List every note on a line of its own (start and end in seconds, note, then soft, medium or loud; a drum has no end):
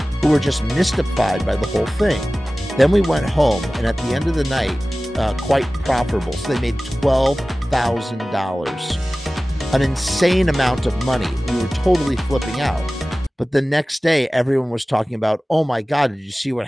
0.00 7.96 C#5 medium
0.00 0.70 A#5 medium
0.00 7.97 C#6 medium
0.12 0.19 A#1 medium
0.12 closed hi-hat soft
0.12 shaker soft
0.23 0.31 B1 medium
0.23 0.36 B3 medium
0.23 0.36 F#4 medium
0.23 0.36 A#4 medium
0.23 0.36 B4 medium
0.23 0.36 D#5 loud
0.23 open hi-hat loud
0.35 0.42 F#2 medium
0.35 closed hi-hat soft
0.35 shaker medium
0.46 0.54 B1 medium
0.46 0.59 B3 medium
0.46 0.59 F#4 medium
0.46 0.59 A#4 medium
0.46 0.59 B4 medium
0.46 0.59 D#5 medium
0.46 kick loud
0.46 closed hi-hat soft
0.46 shaker medium
0.59 closed hi-hat soft
0.59 shaker soft
0.70 0.98 B2 medium
0.70 0.82 B3 medium
0.70 0.82 F#4 medium
0.70 0.82 A#4 medium
0.70 0.82 B4 medium
0.70 0.82 D#5 medium
0.70 open hi-hat loud
0.82 kick medium
0.82 closed hi-hat soft
0.82 shaker medium
0.93 kick loud
0.93 clap loud
0.93 closed hi-hat soft
0.93 shaker medium
1.05 closed hi-hat soft
1.05 shaker soft
1.17 1.37 D#3 loud
1.17 1.37 F#4 medium
1.17 1.37 A#4 medium
1.17 1.37 B4 medium
1.17 1.37 F#5 loud
1.17 open hi-hat loud
1.29 closed hi-hat soft
1.29 shaker medium
1.40 1.48 D#2 loud
1.40 1.60 D#3 medium
1.40 1.60 F#4 medium
1.40 1.60 A#4 medium
1.40 1.60 C#5 medium
1.40 1.60 D#5 loud
1.40 kick loud
1.40 closed hi-hat medium
1.40 shaker medium
1.52 closed hi-hat soft
1.52 shaker soft
1.64 open hi-hat loud
1.64 high woodblock medium
1.76 1.83 D#2 medium
1.76 1.87 D#3 loud
1.76 1.87 F#4 medium
1.76 1.87 A#4 medium
1.76 1.87 C#5 medium
1.76 1.87 D#5 loud
1.76 closed hi-hat soft
1.76 shaker medium
1.87 kick loud
1.87 clap loud
1.87 closed hi-hat soft
1.87 shaker medium
1.99 2.06 D#2 medium
1.99 closed hi-hat soft
1.99 high woodblock medium
1.99 shaker soft
2.10 2.18 C#2 medium
2.10 2.23 G#3 medium
2.10 2.23 F#4 medium
2.10 2.23 A#4 medium
2.10 2.23 C#5 medium
2.10 2.23 D#5 loud
2.10 open hi-hat loud
2.23 2.59 A#1 medium
2.23 closed hi-hat soft
2.23 shaker medium
2.34 2.46 G#3 medium
2.34 2.47 F#4 medium
2.34 2.46 G#4 medium
2.34 2.46 B4 medium
2.34 2.46 D#5 medium
2.34 kick loud
2.34 closed hi-hat soft
2.34 shaker medium
2.46 clap soft
2.46 closed hi-hat soft
2.46 shaker soft
2.57 2.65 G#2 medium
2.57 open hi-hat loud
2.66 2.81 G#3 medium
2.66 2.81 F#4 medium
2.66 2.81 G#4 medium
2.66 2.81 B4 medium
2.66 2.81 D#5 medium
2.66 4.45 A#5 medium
2.66 closed hi-hat soft
2.66 shaker medium
2.81 kick loud
2.81 clap loud
2.81 closed hi-hat soft
2.81 shaker medium
2.93 3.00 G#2 medium
2.93 closed hi-hat soft
2.93 shaker soft
3.04 open hi-hat loud
3.04 high woodblock medium
3.16 3.23 A#1 medium
3.16 closed hi-hat medium
3.16 shaker medium
3.28 3.35 A#1 loud
3.28 3.47 A#3 medium
3.28 3.47 F4 medium
3.28 3.47 G#4 medium
3.28 3.47 A#4 medium
3.28 3.47 D#5 loud
3.28 kick loud
3.28 closed hi-hat medium
3.28 shaker medium
3.40 closed hi-hat soft
3.40 shaker soft
3.51 open hi-hat loud
3.63 3.70 A#1 loud
3.63 3.75 A#3 loud
3.63 3.75 F4 medium
3.63 3.75 G#4 medium
3.63 3.75 A#4 medium
3.63 3.75 D#5 loud
3.63 clap soft
3.63 closed hi-hat soft
3.63 shaker medium
3.74 kick loud
3.74 clap loud
3.74 closed hi-hat soft
3.74 shaker medium
3.87 3.94 A#1 medium
3.87 closed hi-hat soft
3.87 high woodblock medium
3.87 shaker soft
3.98 4.06 B1 medium
3.98 4.11 B3 medium
3.98 4.11 F#4 medium
3.98 4.11 A#4 medium
3.98 4.11 B4 medium
3.98 4.11 D#5 loud
3.98 open hi-hat loud
4.10 4.17 F#2 medium
4.10 closed hi-hat medium
4.10 shaker medium
4.21 4.34 B3 medium
4.21 4.34 F#4 medium
4.21 4.34 A#4 medium
4.21 4.34 B4 medium
4.21 4.34 D#5 medium
4.21 kick loud
4.21 closed hi-hat medium
4.21 shaker medium
4.34 closed hi-hat soft
4.34 shaker soft
4.45 open hi-hat loud
4.57 4.64 B2 medium
4.57 4.69 B3 medium
4.57 4.69 F#4 medium
4.57 4.69 A#4 medium
4.57 4.69 B4 medium
4.57 4.69 D#5 medium
4.57 kick medium
4.57 closed hi-hat medium
4.57 high woodblock medium
4.57 shaker medium
4.68 kick loud
4.68 clap loud
4.68 closed hi-hat soft
4.68 shaker medium
4.81 closed hi-hat soft
4.81 shaker soft
4.92 open hi-hat loud
5.04 closed hi-hat medium
5.04 shaker medium
5.15 5.23 D#2 medium
5.15 5.35 D#3 medium
5.15 5.35 F#4 medium
5.15 5.35 A#4 medium
5.15 5.35 C#5 medium
5.15 5.35 D#5 loud
5.15 kick loud
5.15 closed hi-hat medium
5.15 shaker medium
5.28 closed hi-hat soft
5.28 shaker soft
5.39 open hi-hat loud
5.39 high woodblock medium
5.51 5.58 D#2 loud
5.51 5.62 D#3 loud
5.51 5.62 F#4 medium
5.51 5.62 A#4 medium
5.51 5.62 C#5 medium
5.51 5.62 D#5 loud
5.51 closed hi-hat soft
5.51 shaker medium
5.62 kick loud
5.62 clap loud
5.62 closed hi-hat medium
5.62 shaker medium
5.74 5.81 D#2 medium
5.74 closed hi-hat soft
5.74 high woodblock medium
5.74 shaker soft
5.85 5.93 C#2 medium
5.85 5.98 G#3 medium
5.85 5.98 F#4 medium
5.85 5.98 A#4 medium
5.85 5.98 C#5 medium
5.85 5.98 D#5 loud
5.85 open hi-hat loud
5.98 6.34 A#1 medium
5.98 closed hi-hat medium
5.98 shaker medium
6.09 6.21 G#3 medium
6.09 6.21 F#4 medium
6.09 6.21 G#4 medium
6.09 6.21 B4 medium
6.09 6.21 D#5 medium
6.09 kick loud
6.09 closed hi-hat medium
6.09 shaker medium
6.21 clap soft
6.21 closed hi-hat soft
6.21 shaker soft
6.32 6.40 G#2 medium
6.32 open hi-hat loud
6.41 6.56 G#3 medium
6.41 6.56 F#4 medium
6.41 6.56 G#4 medium
6.41 6.56 B4 medium
6.41 6.56 D#5 medium
6.41 7.96 A#5 medium
6.41 closed hi-hat medium
6.41 shaker medium
6.56 kick loud
6.56 clap loud
6.56 closed hi-hat medium
6.56 shaker medium
6.68 6.75 G#2 medium
6.68 closed hi-hat soft
6.68 shaker soft
6.79 open hi-hat loud
6.79 high woodblock medium
6.91 6.98 A#1 medium
6.91 closed hi-hat medium
6.91 shaker medium
7.03 7.10 A#1 loud
7.03 7.22 A#3 medium
7.03 7.22 F4 medium
7.03 7.22 G#4 medium
7.03 7.22 A#4 medium
7.03 7.22 D#5 loud
7.03 kick loud
7.03 closed hi-hat medium
7.03 shaker medium
7.15 closed hi-hat soft
7.15 shaker soft
7.26 open hi-hat loud
7.26 high woodblock medium
7.38 7.45 A#1 loud
7.38 7.50 A#3 loud
7.38 7.50 F4 medium
7.38 7.50 G#4 medium
7.38 7.50 A#4 medium
7.38 7.50 D#5 loud
7.38 clap soft
7.38 closed hi-hat medium
7.38 shaker medium
7.49 kick loud
7.49 clap loud
7.49 closed hi-hat medium
7.49 shaker medium
7.62 7.69 A#1 medium
7.62 closed hi-hat soft
7.62 high woodblock medium
7.62 shaker soft
7.73 7.81 B1 medium
7.73 7.86 B3 medium
7.73 7.86 F#4 medium
7.73 7.86 A#4 medium
7.73 7.86 B4 medium
7.73 7.86 D#5 loud
7.73 open hi-hat loud
7.85 7.92 F#2 medium
7.85 closed hi-hat medium
7.85 shaker medium
7.96 8.09 B3 medium
7.96 8.09 F#4 medium
7.96 8.09 A#4 medium
7.96 8.09 B4 medium
7.96 8.09 D#5 medium
8.20 8.32 B3 medium
8.20 8.32 F#4 medium
8.20 8.32 A#4 medium
8.20 8.32 B4 medium
8.20 8.32 D#5 loud
8.67 8.87 D#3 loud
8.67 8.87 F#4 medium
8.67 8.87 A#4 loud
8.67 8.87 B4 medium
8.67 8.88 F#5 loud
8.67 clap medium
8.90 8.98 D#2 loud
8.90 9.10 D#3 medium
8.90 9.10 F#4 medium
8.90 9.10 A#4 medium
8.90 13.27 C#5 medium
8.90 9.10 C#5 medium
8.90 9.10 D#5 loud
8.90 13.27 C#6 medium
8.90 kick loud
8.90 closed hi-hat medium
8.90 ride medium
8.90 crash loud
8.90 shaker medium
9.02 closed hi-hat soft
9.02 shaker soft
9.14 open hi-hat loud
9.14 ride medium
9.14 high woodblock medium
9.26 9.33 D#2 medium
9.26 9.37 D#3 loud
9.26 9.37 F#4 medium
9.26 9.37 A#4 medium
9.26 9.37 C#5 medium
9.26 9.37 D#5 loud
9.26 closed hi-hat medium
9.26 shaker medium
9.37 kick loud
9.37 clap loud
9.37 closed hi-hat medium
9.37 ride medium
9.37 shaker medium
9.49 9.56 D#2 medium
9.49 closed hi-hat soft
9.49 shaker soft
9.60 9.68 C#2 medium
9.60 9.73 G#3 medium
9.60 9.73 F#4 medium
9.60 9.73 A#4 medium
9.60 9.73 C#5 medium
9.60 9.73 D#5 loud
9.60 open hi-hat loud
9.60 ride medium
9.73 10.09 A#1 medium
9.73 closed hi-hat medium
9.73 shaker medium
9.84 9.96 G#3 medium
9.84 9.96 F#4 medium
9.84 9.96 G#4 medium
9.84 9.96 B4 medium
9.84 9.96 D#5 medium
9.84 kick loud
9.84 closed hi-hat medium
9.84 ride medium
9.84 shaker medium
9.96 clap soft
9.96 closed hi-hat soft
9.96 shaker soft
10.07 10.15 G#2 loud
10.07 10.20 G#3 medium
10.07 10.20 F#4 medium
10.07 10.20 G#4 medium
10.07 10.20 B4 medium
10.07 10.20 D#5 loud
10.07 open hi-hat loud
10.07 ride medium
10.16 11.95 A#5 medium
10.16 closed hi-hat medium
10.16 high woodblock medium
10.16 shaker medium
10.31 kick loud
10.31 clap loud
10.31 closed hi-hat medium
10.31 ride medium
10.31 shaker medium
10.43 10.50 G#2 medium
10.43 closed hi-hat soft
10.43 shaker soft
10.54 10.75 A#3 loud
10.54 10.75 F4 loud
10.54 10.75 G#4 medium
10.54 10.75 A#4 medium
10.54 10.75 F5 loud
10.54 open hi-hat loud
10.54 ride medium
10.66 10.73 A#1 medium
10.66 closed hi-hat medium
10.66 high woodblock medium
10.66 shaker medium
10.78 10.85 A#1 loud
10.78 10.97 A#3 medium
10.78 10.97 F4 medium
10.78 10.97 G#4 medium
10.78 10.97 A#4 medium
10.78 10.97 D#5 loud
10.78 kick loud
10.78 closed hi-hat medium
10.78 ride medium
10.78 shaker medium
10.90 closed hi-hat soft
10.90 shaker soft
11.01 open hi-hat loud
11.01 ride medium
11.01 high woodblock medium
11.13 11.20 A#1 loud
11.13 11.25 A#3 loud
11.13 11.25 F4 medium
11.13 11.25 G#4 medium
11.13 11.25 A#4 medium
11.13 11.25 D#5 loud
11.13 clap soft
11.13 closed hi-hat medium
11.13 shaker medium
11.24 kick loud
11.24 clap loud
11.24 closed hi-hat medium
11.24 ride medium
11.24 shaker medium
11.37 11.44 A#1 loud
11.37 closed hi-hat soft
11.37 shaker soft
11.48 11.56 B1 medium
11.48 11.61 B3 medium
11.48 11.61 F#4 medium
11.48 11.61 A#4 medium
11.48 11.61 B4 medium
11.48 11.61 D#5 loud
11.48 open hi-hat loud
11.48 ride medium
11.60 11.67 F#2 medium
11.60 closed hi-hat medium
11.60 shaker medium
11.71 11.84 B3 medium
11.71 11.84 F#4 medium
11.71 11.84 A#4 medium
11.71 11.84 B4 medium
11.71 11.84 D#5 medium
11.71 kick loud
11.71 closed hi-hat medium
11.71 ride medium
11.71 shaker medium
11.84 closed hi-hat soft
11.84 shaker soft
11.95 12.07 B3 medium
11.95 12.07 F#4 medium
11.95 12.07 A#4 medium
11.95 12.07 B4 medium
11.95 12.07 D#5 loud
11.95 open hi-hat loud
11.95 ride medium
12.07 12.14 B2 medium
12.07 kick medium
12.07 closed hi-hat medium
12.07 high woodblock medium
12.07 shaker medium
12.18 kick loud
12.18 clap loud
12.18 closed hi-hat medium
12.18 ride medium
12.18 shaker medium
12.31 closed hi-hat soft
12.31 shaker soft
12.42 12.63 D#3 loud
12.42 12.63 F#4 loud
12.42 12.63 A#4 loud
12.42 12.63 B4 loud
12.42 12.63 F#5 loud
12.42 open hi-hat loud
12.42 ride medium
12.54 closed hi-hat medium
12.54 high woodblock medium
12.54 shaker medium
12.65 12.73 D#2 loud
12.65 12.85 D#3 medium
12.65 12.85 F#4 medium
12.65 12.85 A#4 medium
12.65 12.85 C#5 medium
12.65 12.85 D#5 loud
12.65 kick loud
12.65 closed hi-hat medium
12.65 ride medium
12.65 shaker medium
12.77 closed hi-hat soft
12.77 shaker soft
12.89 open hi-hat loud
12.89 ride medium
12.89 high woodblock medium
13.01 13.08 D#2 loud
13.01 13.12 D#3 loud
13.01 13.12 F#4 medium
13.01 13.12 A#4 medium
13.01 13.12 C#5 medium
13.01 13.12 D#5 loud
13.01 closed hi-hat medium
13.01 shaker medium
13.12 kick loud
13.12 clap loud
13.12 closed hi-hat medium
13.12 ride medium
13.12 shaker medium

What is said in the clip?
who were just mystified by the whole thing. Then we went home, and at the end of the night, uh, quite profitable. So they made twelve thousand dollars, an insane amount of money. We were totally flipping out. But the next day, everyone was talking about, "Oh my God, did you see what